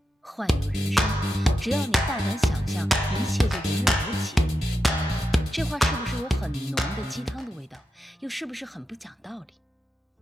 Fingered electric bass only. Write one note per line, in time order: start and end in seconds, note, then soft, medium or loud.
0.50 0.71 G1 medium
0.74 0.95 G2 medium
0.98 1.19 G1 medium
1.23 1.33 G2 loud
1.35 1.45 G2 medium
1.46 1.57 G1 medium
1.71 1.81 G2 medium
1.95 2.05 G1 medium
2.19 2.30 G2 medium
2.44 2.64 G1 loud
2.67 2.89 G2 medium
2.92 3.13 G1 medium
3.16 3.27 G2 loud
3.28 3.39 G2 medium
3.40 3.51 G1 medium
3.65 3.85 G2 medium
3.88 3.99 G1 medium
4.13 4.23 G2 medium
4.37 4.58 D#2 loud
4.61 4.82 A#1 medium
4.85 5.06 D#2 medium
5.10 5.20 A#1 loud
5.22 5.32 A#1 medium
5.34 5.44 D#2 medium
5.58 5.68 A#1 medium
5.83 5.93 D#2 medium
6.06 6.17 A#1 medium
6.31 6.52 C2 loud
6.55 6.76 C3 medium
6.79 7.00 C2 medium
7.03 7.13 C3 loud
7.15 7.26 C3 medium
7.28 7.38 C2 medium
7.51 7.62 C3 medium
7.75 7.86 C2 medium
8.00 8.10 C3 medium